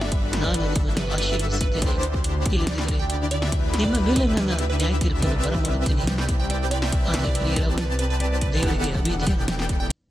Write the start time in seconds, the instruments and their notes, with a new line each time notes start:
0.01 synth pluck E5, snare
0.12 detuned saw bass G1, analog polysynth G3 D4 F#4 B4, digital synth lead B4, synth pluck E5, kick, closed hi-hat
0.33 snare, closed hi-hat
0.44 synth pluck D5, kick
0.54 closed hi-hat
0.75 detuned saw bass G1, analog polysynth G3 D4 F#4 A4 E5, digital synth lead E5, kick, closed hi-hat
0.97 synth pluck B4, snare, closed hi-hat
1.18 synth pluck B4, closed hi-hat
1.29 synth pluck B4
1.39 closed hi-hat
1.61 synth pluck B4, kick, closed hi-hat
1.82 detuned saw bass D2, analog polysynth D3 D4 E4 G4 C5, digital synth lead C5, kick, closed hi-hat
2.03 closed hi-hat
2.14 kick
2.24 closed hi-hat
2.46 detuned saw bass D2, analog polysynth D3 D4 E4 G4 D5, digital synth lead D5, kick, closed hi-hat
2.67 snare, closed hi-hat
2.78 snare
2.88 kick, closed hi-hat
2.99 synth pluck G5
3.10 synth pluck G5, closed hi-hat
3.31 synth pluck D5, closed hi-hat
3.42 synth pluck E5, snare
3.52 detuned saw bass D2, analog polysynth D3 D4 E4 G4 B4, digital synth lead B4, synth pluck E5, kick, closed hi-hat
3.74 snare, closed hi-hat
3.84 synth pluck D5, kick
3.95 closed hi-hat
4.16 detuned saw bass D2, analog polysynth D3 E4 E5, synth pluck B4, digital synth lead E5, kick, closed hi-hat
4.27 synth pluck B4
4.37 synth pluck B4, snare, closed hi-hat
4.48 synth pluck B4
4.59 closed hi-hat
4.70 synth pluck B4
4.80 synth pluck B4, closed hi-hat
5.01 kick, closed hi-hat
5.20 detuned saw bass C2, clean electric guitar C3 E4 B4 D5, analog polysynth C4 G4 B4 D5 E5, digital synth lead E5, kick, closed hi-hat
5.44 closed hi-hat
5.55 kick
5.65 closed hi-hat
5.86 detuned saw bass C2, analog polysynth C4 G4 B4, digital synth lead G5, kick, closed hi-hat
6.07 snare, closed hi-hat
6.18 snare
6.29 kick, closed hi-hat
6.40 synth pluck G5
6.49 clean electric guitar C3 E4 B4 D5, synth pluck G5, closed hi-hat
6.71 synth pluck D5, closed hi-hat
6.82 synth pluck E5, snare
6.90 detuned saw bass C2, clean electric guitar C3 E4 B4 D5, analog polysynth C4 G4 E5, digital synth lead E5, synth pluck E5, kick, closed hi-hat
7.14 snare, closed hi-hat
7.25 synth pluck D5, kick
7.35 closed hi-hat
7.56 detuned saw bass C2, analog polysynth C4 G4 B4 D5 A5, digital synth lead A5, kick, closed hi-hat
7.78 synth pluck B4, snare, closed hi-hat
7.99 synth pluck B4, closed hi-hat
8.10 synth pluck B4
8.19 clean electric guitar C3 E4 B4 D5, closed hi-hat
8.41 synth pluck B4, kick, closed hi-hat
8.61 detuned saw bass E1, clean electric guitar E3 D4 G4, analog polysynth E3 B3 G4 A4 D5 F#5, digital synth lead F#5, kick, closed hi-hat
8.65 clean electric guitar A4
8.84 closed hi-hat
8.95 kick
9.05 closed hi-hat
9.27 detuned saw bass E1, analog polysynth E3 B3 G4 A4 D5 G5, digital synth lead G5, kick, closed hi-hat
9.48 snare, closed hi-hat
9.59 snare
9.69 kick, closed hi-hat
9.80 synth pluck G5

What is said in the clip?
ನಾನು ನಿಮ್ಮನ್ನು ಆಶೀರ್ವಿಸುತ್ತೇನೆ ಇಲ್ಲದಿದ್ದರೆ ನಿಮ್ಮ ಮೇಲೆ ನನ್ನ ನ್ಯಾಯ ತೀರ್ಪನ್ನು ಬರಮಾಡುತ್ತೇನೆ ಎಂಬುದಾಗಿ. ಆದರೆ ಪ್ರಿಯರವರು ದೇವರಿಗೆ ಅವಿಧೇಯರಾದರು.